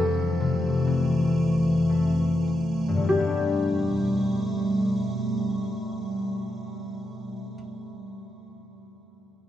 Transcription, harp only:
0.00 3.13 F2 soft
0.40 3.13 C3 soft
0.87 3.13 E3 soft
1.89 3.11 A3 soft
2.88 7.33 G2 soft
2.96 7.41 D3 soft
3.03 7.48 G3 soft
3.11 7.56 A3 soft
3.19 7.64 B3 soft
3.26 7.71 D4 soft

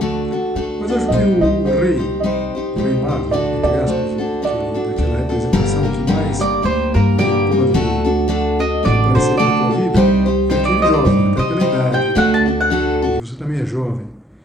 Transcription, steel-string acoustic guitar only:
0.01 0.32 D3 medium
0.01 0.32 A3 medium
0.01 0.32 D4 medium
0.01 0.32 F#4 medium
0.01 0.31 A4 medium
0.32 0.55 D4 soft
0.32 0.55 F#4 soft
0.32 0.55 A4 soft
0.56 0.87 A3 soft
0.56 0.87 D4 soft
0.56 0.87 F#4 soft
0.56 0.87 A4 medium
0.88 1.12 D4 soft
0.88 1.12 F#4 soft
0.88 1.11 A4 soft
1.12 1.43 C3 medium
1.12 1.43 G3 medium
1.12 1.43 D#4 medium
1.12 1.43 G4 medium
1.12 1.42 C5 medium
1.43 1.66 D#4 soft
1.43 1.66 G4 soft
1.43 1.66 C5 soft
1.66 1.97 G3 soft
1.66 1.98 D#4 soft
1.66 1.98 G4 soft
1.66 1.96 C5 soft
1.97 2.22 D#4 soft
1.97 2.22 G4 soft
1.97 2.21 C5 soft
2.23 2.54 C3 soft
2.23 2.54 G3 medium
2.23 2.54 D#4 medium
2.23 2.55 G4 medium
2.23 2.54 C5 medium
2.55 2.77 D#4 soft
2.55 2.77 G4 soft
2.55 2.78 C5 soft
2.77 3.08 G3 soft
2.77 3.09 D#4 soft
2.77 3.09 G4 medium
2.77 3.07 C5 soft
3.08 3.33 D#4 soft
3.08 3.33 G4 soft
3.08 3.32 C5 soft
3.32 3.64 D3 medium
3.32 3.64 A3 medium
3.32 3.64 D4 medium
3.32 3.64 F#4 medium
3.32 3.62 A4 medium
3.63 3.87 D4 soft
3.63 3.87 F#4 soft
3.63 3.87 A4 soft
3.87 4.19 A3 soft
3.87 4.19 D4 soft
3.87 4.18 F#4 soft
3.87 4.17 A4 medium
4.18 4.42 D4 soft
4.18 4.42 F#4 soft
4.18 4.42 A4 soft
4.42 4.74 D3 soft
4.42 4.74 A3 medium
4.42 4.75 D4 soft
4.42 4.74 F#4 medium
4.42 4.73 A4 medium
4.74 4.96 D4 soft
4.74 4.97 F#4 soft
4.74 4.98 A4 soft
4.96 5.29 A3 soft
4.96 5.29 D4 soft
4.96 5.29 F#4 soft
4.96 5.28 A4 soft
5.29 5.53 D4 soft
5.29 5.53 F#4 soft
5.29 5.53 A4 soft
5.53 5.85 G2 medium
5.53 5.85 D3 medium
5.53 5.84 G3 medium
5.53 5.83 A#3 medium
5.53 5.83 G4 medium
5.53 5.82 A#4 medium
5.83 6.07 G3 soft
5.83 6.07 A#3 soft
5.83 6.07 G4 soft
5.83 6.07 A#4 soft
6.07 6.40 G2 medium
6.07 6.40 D3 medium
6.07 6.40 G3 medium
6.07 6.39 A#3 medium
6.07 6.38 G4 medium
6.07 6.38 A#4 medium
6.39 6.61 G3 soft
6.39 6.62 A#3 soft
6.39 6.62 G4 soft
6.39 6.63 A#4 soft
6.62 6.95 G3 soft
6.62 6.95 A#3 medium
6.62 6.93 G4 soft
6.62 6.93 A#4 medium
6.94 7.18 G3 soft
6.94 7.18 A#3 soft
6.94 7.19 G4 soft
6.94 7.19 A#4 soft
7.18 7.51 G2 medium
7.18 7.50 D3 medium
7.18 7.51 G3 medium
7.18 7.51 A#3 medium
7.18 7.51 G4 medium
7.18 7.50 A#4 medium
7.51 7.74 G3 soft
7.51 7.75 A#3 soft
7.51 7.74 G4 soft
7.51 7.74 A#4 soft
7.74 8.06 D3 medium
7.74 8.06 A3 medium
7.74 8.05 D4 medium
7.74 8.04 F#4 medium
7.74 8.03 A4 medium
8.05 8.28 D4 soft
8.05 8.28 F#4 soft
8.05 8.29 A4 medium
8.28 8.60 D3 medium
8.28 8.61 A3 medium
8.28 8.60 D4 medium
8.28 8.59 F#4 medium
8.28 8.58 A4 medium
8.59 8.83 D4 soft
8.59 8.84 F#4 soft
8.59 8.84 A4 soft
8.83 9.15 A3 soft
8.83 9.16 D4 medium
8.83 9.15 F#4 medium
8.83 9.14 A4 medium
9.15 9.38 D4 soft
9.15 9.39 F#4 soft
9.15 9.39 A4 soft
9.39 9.71 D3 medium
9.39 9.71 A3 medium
9.39 9.71 D4 medium
9.39 9.71 F#4 medium
9.39 9.70 A4 medium
9.71 9.96 D4 soft
9.71 9.96 F#4 soft
9.71 9.95 A4 soft
9.95 10.27 C3 medium
9.95 10.27 G3 medium
9.95 10.27 D#4 medium
9.95 10.26 G4 medium
9.95 10.25 C5 medium
10.26 10.50 D#4 soft
10.26 10.50 G4 soft
10.26 10.50 C5 medium
10.50 10.82 C3 medium
10.50 10.82 G3 medium
10.50 10.82 D#4 medium
10.50 10.82 G4 medium
10.50 10.82 C5 medium
10.84 11.05 D#4 soft
10.84 11.05 G4 soft
10.84 11.06 C5 soft
11.05 11.37 G3 medium
11.05 11.37 D#4 soft
11.05 11.36 G4 medium
11.05 11.36 C5 medium
11.37 11.60 D#4 soft
11.37 11.60 G4 soft
11.37 11.60 C5 medium
11.60 11.92 C3 medium
11.60 11.92 G3 medium
11.60 11.92 D#4 medium
11.60 11.92 G4 medium
11.60 11.91 C5 medium
11.92 12.16 D#4 soft
11.92 12.16 G4 soft
11.92 12.16 C5 soft
12.15 12.47 D3 medium
12.15 12.47 A3 medium
12.15 12.47 D4 medium
12.15 12.46 F#4 medium
12.15 12.45 A4 medium
12.46 12.70 D4 soft
12.46 12.71 F#4 soft
12.46 12.70 A4 soft
12.70 13.02 D3 medium
12.70 13.03 A3 medium
12.70 13.03 D4 medium
12.70 13.03 F#4 medium
12.70 13.01 A4 medium
13.02 13.20 D4 soft
13.02 13.20 F#4 soft
13.02 13.20 A4 medium

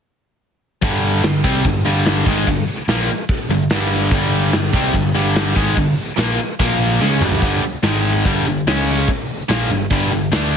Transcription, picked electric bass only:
0.82 1.20 G1 medium
1.23 1.42 G1 medium
1.44 1.63 C2 medium
1.64 1.84 G1 medium
1.85 2.24 G1 medium
2.26 2.45 G#1 medium
2.47 2.66 G1 medium
2.88 3.07 A#1 medium
3.49 3.69 G1 medium
3.69 4.08 G1 medium
4.12 4.50 G1 medium
4.53 4.73 G1 medium
4.73 4.93 C2 medium
4.94 5.14 G1 medium
5.15 5.53 G1 medium
5.56 5.76 G#1 medium
5.77 5.96 G1 medium
6.18 6.37 A#1 medium
6.60 6.98 A#1 medium
7.01 7.20 C#2 medium
7.20 7.40 G1 loud
7.42 7.61 G1 medium
7.62 muted picked electric bass stroke soft
7.83 8.22 G#1 medium
8.25 8.45 G1 medium
8.45 8.65 G1 medium
8.66 9.05 C#2 medium
9.49 9.69 A#1 medium
9.69 9.89 G1 medium
9.91 10.10 G1 medium
10.11 10.31 G1 medium
10.32 10.56 D2 medium

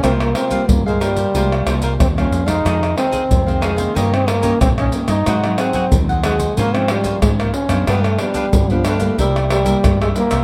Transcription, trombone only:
0.04 0.11 C4 medium
0.22 0.38 A#3 medium
0.36 0.71 C4 medium
0.69 0.86 A#3 medium
0.86 1.03 G#3 medium
1.02 1.73 G3 medium
2.01 2.08 C4 medium
2.19 2.49 C#4 medium
2.48 2.98 D#4 loud
2.98 3.65 C4 medium
3.64 3.98 G#3 medium
3.97 4.16 A#3 medium
4.14 4.30 C4 loud
4.28 4.61 A#3 loud
4.62 4.69 C4 medium
4.79 4.93 C#4 medium
5.08 5.60 D#4 medium
5.59 5.98 C4 medium
6.24 6.59 G#3 medium
6.58 6.77 A#3 loud
6.75 6.92 C4 medium
6.90 7.22 G3 medium
7.22 7.30 G#3 medium
7.40 7.54 A#3 medium
7.54 7.85 C#4 medium
7.88 8.05 B3 loud
8.04 8.21 A3 medium
8.20 8.73 G3 medium
8.71 8.87 F3 medium
8.85 9.19 A3 medium
9.20 9.50 G3 medium
9.51 9.97 G3 medium
10.02 10.09 G#3 medium
10.17 10.43 A#3 loud

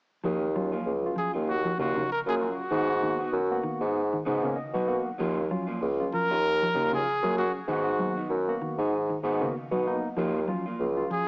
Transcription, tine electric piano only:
0.55 0.72 F#3 medium
0.55 0.72 C#4 medium
0.55 0.72 F4 medium
1.05 1.34 F#3 medium
1.05 1.34 C#4 medium
1.05 1.34 F4 medium
1.96 2.10 F#3 medium
1.96 2.10 C#4 medium
1.96 2.10 D#4 medium
2.42 2.62 F#3 medium
2.42 2.63 C#4 medium
2.42 2.63 F4 medium
3.02 3.19 A#3 medium
3.02 3.19 B3 medium
3.02 3.19 F#4 medium
3.51 3.80 A#3 medium
3.51 3.80 B3 medium
3.51 3.81 F#4 medium
4.43 4.57 A#3 medium
4.43 4.57 B3 medium
4.43 4.57 C#4 medium
4.56 4.86 D#5 medium
4.88 5.09 A#3 medium
4.88 5.09 B3 medium
4.88 5.10 F#4 medium
4.88 5.17 F#5 medium
5.51 5.67 F#3 medium
5.51 5.67 C#4 medium
5.51 5.67 F4 medium
6.00 6.29 F#3 medium
6.00 6.29 C#4 medium
6.00 6.29 F4 medium
6.93 7.06 F#3 medium
6.93 7.06 C#4 medium
6.93 7.06 F4 medium
7.38 7.59 F#3 medium
7.38 7.59 C#4 medium
7.38 7.59 G#4 medium
8.00 8.16 A#3 medium
8.00 8.16 B3 medium
8.00 8.17 F#4 medium
8.48 8.77 A#3 medium
8.48 8.78 B3 medium
8.48 8.78 F#4 loud
9.41 9.54 A#3 medium
9.41 9.55 B3 medium
9.41 9.55 F#4 medium
9.87 10.08 A#3 medium
9.87 10.07 B3 medium
9.87 10.08 D#4 medium
10.48 10.65 F#3 medium
10.48 10.65 C#4 medium
10.48 10.65 F4 medium
10.96 11.26 F#3 medium
10.96 11.26 C#4 medium
10.96 11.26 F4 medium

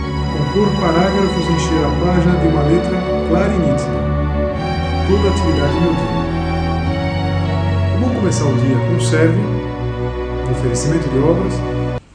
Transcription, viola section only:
0.00 0.58 F#3 medium
0.00 2.23 C#4 medium
0.58 1.15 G3 medium
1.15 1.72 F#3 medium
1.71 2.25 E3 medium
2.26 2.82 D3 medium
2.26 3.37 B3 medium
2.81 3.38 F#3 medium
3.38 4.53 F#3 soft
3.38 3.96 B3 medium
3.96 4.55 D4 medium
4.54 6.81 E3 medium
4.54 6.84 C#4 medium
6.85 8.06 E3 medium
6.85 8.06 C#4 medium
8.08 9.36 F#3 soft
8.08 9.39 F#4 soft
9.37 11.98 F#3 medium
9.37 11.98 D4 medium

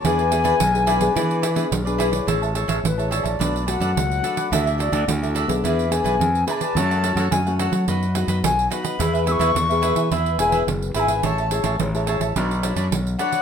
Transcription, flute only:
0.05 1.72 G#5 loud
2.84 3.10 B4 medium
3.11 3.64 D5 medium
3.66 4.53 F#5 loud
3.66 3.71 G#5 medium
4.52 4.78 E5 medium
4.79 5.05 D5 medium
5.64 5.93 E5 medium
5.91 6.46 G#5 medium
6.47 6.52 B5 loud
6.51 7.33 A5 loud
7.31 7.57 G#5 medium
7.58 7.85 F#5 medium
8.44 8.70 G#5 medium
8.71 9.24 B5 loud
9.27 9.32 E6 loud
9.31 10.13 C#6 loud
10.12 10.38 B5 medium
10.39 10.56 G#5 medium
10.95 11.01 B5 medium
11.00 11.26 G#5 loud
11.24 11.80 A5 loud
13.18 13.41 F#5 loud

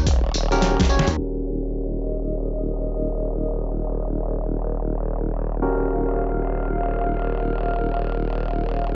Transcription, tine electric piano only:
0.52 0.87 C#4 medium
0.52 0.87 F#4 medium
0.52 0.87 G4 medium
0.52 0.87 A#4 loud
0.90 1.09 C#4 medium
0.90 1.09 F#4 medium
0.90 1.09 G4 medium
0.90 1.09 C#5 medium
1.18 5.60 C#4 medium
1.18 5.60 F#4 medium
1.18 5.60 G4 medium
1.18 5.60 A#4 medium
5.62 8.95 C#4 medium
5.62 8.95 F#4 medium
5.62 8.95 G4 medium
5.62 8.95 A#4 medium

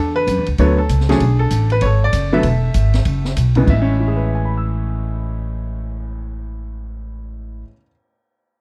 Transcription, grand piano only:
0.00 0.45 D4 medium
0.00 0.18 A4 medium
0.16 0.45 B4 loud
0.59 0.77 D3 medium
0.59 0.77 F#3 medium
0.59 0.76 A3 medium
0.59 0.77 B3 medium
0.59 0.77 A4 medium
0.59 0.79 C#5 medium
0.78 1.10 A4 medium
1.09 1.20 D3 medium
1.09 1.20 F#3 medium
1.09 1.20 A3 medium
1.09 1.20 C#4 medium
1.09 1.69 D4 medium
1.09 1.41 G#4 medium
1.39 1.69 A4 medium
1.72 1.84 B4 medium
1.82 2.36 A4 medium
1.82 2.00 C#5 medium
2.04 2.35 D5 medium
2.33 2.43 D3 medium
2.33 2.44 F#3 medium
2.33 2.44 A3 medium
2.33 2.44 B3 medium
2.33 3.34 E5 medium
2.37 3.36 A4 medium
3.56 7.60 A2 medium
3.56 3.68 C#3 medium
3.56 3.63 E3 medium
3.56 3.68 G#3 medium
3.56 3.68 B3 medium
3.65 7.65 E3 soft
3.70 7.69 G#3 medium
3.70 4.23 E5 medium
3.82 7.73 C#4 medium
4.00 7.63 E4 soft
4.08 7.67 G#4 soft
4.16 7.71 B4 soft
4.25 7.75 E5 soft
4.35 7.81 G#5 soft
4.45 7.86 B5 soft
4.57 7.92 E6 soft

